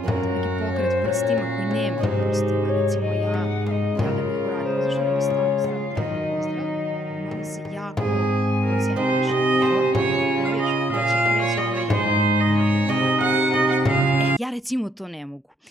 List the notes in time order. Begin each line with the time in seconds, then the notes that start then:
0.04 F#2 A#3 C#4 F#4 A#4
0.08 C#4, frame drum
0.72 C#5
0.77 C5
1.04 A#2 C#4 F#4 C#5
1.37 F5, frame drum
1.69 C#5, frame drum
1.98 G#2 C3 G#3 D#4
2.02 G#2 G#3 D#4 C5, frame drum
2.68 C#5
3.00 G#3 D#4 D#5
3.34 F#5, frame drum
3.66 F5, frame drum
3.71 D#5
3.95 G#3 F4 A#4, frame drum
3.99 C#3 G#3 F4
4.65 C5
4.95 G#3 F4 C#5
4.99 F4
5.30 frame drum
5.64 F#5, frame drum
5.70 F5
5.95 D#3 F#3 D#4 F#4 D#5, frame drum
7.31 frame drum
7.65 frame drum
7.97 G#2 C4 G#4 G#5, frame drum
8.64 A#4
8.96 C3 G#3 C4 D#4 C5 G#5
9.29 D#5, frame drum
9.62 C5, frame drum
9.95 C#3 F4 C#5 G#5, frame drum
10.45 F5
10.60 D#5
10.92 A#2 G#3 C#4 F4 F5 G#5
11.26 frame drum
11.41 C#5
11.57 D#5, frame drum
11.74 C#5
11.90 G#2 D#4 C5 G#5, frame drum
12.40 D#5
12.56 C#5
12.89 C3 G#3 D#4 G#4 D#5 G#5
13.21 F#5, frame drum
13.53 D#5, frame drum
13.70 F#5
13.85 C#3 F4 F5 G#5, frame drum